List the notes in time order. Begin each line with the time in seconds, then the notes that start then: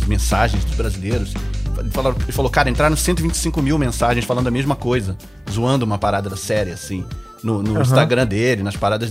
Already playing: A#1
0.31 snare, open hi-hat
0.54 snare
0.72 open hi-hat
0.94 closed hi-hat
1.12 G1, kick, open hi-hat
1.36 snare
1.54 open hi-hat
1.94 G1, snare, open hi-hat
2.17 kick
2.35 kick, open hi-hat
2.57 A#1
2.76 open hi-hat
3.17 kick, open hi-hat
3.40 closed hi-hat
3.58 snare, open hi-hat
4.00 snare, open hi-hat
4.10 snare, open hi-hat
4.22 snare, open hi-hat
4.31 snare, open hi-hat
4.41 G1, kick, open hi-hat
4.64 snare
4.82 open hi-hat
5.04 kick
5.23 G1, snare, open hi-hat
5.46 kick
5.64 kick, open hi-hat
5.86 A#1
6.06 open hi-hat
6.47 snare, open hi-hat
6.69 snare, open hi-hat
6.88 snare, open hi-hat
7.11 snare
7.29 open hi-hat
7.51 snare, open hi-hat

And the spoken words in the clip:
mensagens dos brasileiros. Ele falou, ele falou, cara, entraram 125 mil mensagens falando a mesma coisa, zoando uma parada da série, assim, no, no Instagram dele, nas paradas